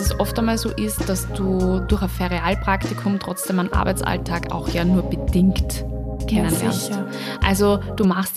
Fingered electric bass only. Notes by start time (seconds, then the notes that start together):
0.06 A#1
0.98 A#1
1.59 A#1
1.90 A#1
2.51 A#1
2.82 A#2
3.74 A#1
4.66 A#1
5.28 A#1
5.58 A#1
6.19 A#1
6.50 A#2
7.42 F#1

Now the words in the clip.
es oft einmal so ist, dass du durch ein Ferialpraktikum trotzdem einen Arbeitsalltag auch ja nur bedingt kennenlernst. sicher. also du machst